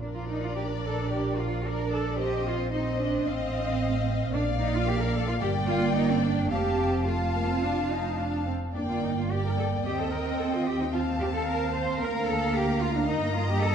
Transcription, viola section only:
0.01 1.61 D4 medium
1.65 2.18 D4 medium
2.20 2.73 C4 medium
2.74 3.25 C4 medium
3.26 4.31 C4 medium
4.33 5.40 A#3 medium
5.41 6.48 A#3 medium
6.51 7.06 C4 medium
7.07 7.15 A3 medium
7.34 7.48 A#3 medium
7.50 7.63 C4 medium
7.64 7.91 D4 medium
7.91 8.19 D#4 medium
8.18 8.47 D4 medium
8.46 8.54 C4 medium
8.75 9.27 A#3 medium
9.31 9.85 A#3 medium
9.86 10.92 C4 medium
10.93 11.99 C4 medium
12.01 13.07 A#3 medium
13.08 13.75 A#3 medium

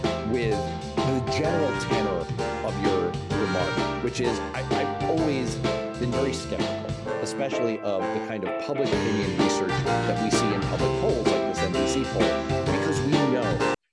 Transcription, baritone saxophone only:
1.45 1.80 G2 medium
2.38 2.62 A#2 medium
3.31 3.67 G2 medium
4.24 4.48 G2 medium
5.18 5.54 A2 medium
6.12 6.36 C3 medium
7.07 7.42 A2 medium
8.01 8.24 A2 medium
8.93 9.29 G2 medium
9.86 10.10 A#2 medium
10.80 11.16 C3 medium
11.74 11.97 C3 medium
12.67 13.02 G2 medium
13.60 13.74 A#2 medium

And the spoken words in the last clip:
with the general tenor of your remark, which is I, I've always been very skeptical especially of the kind of public opinion research that we see in public polls like this NBC poll, because we know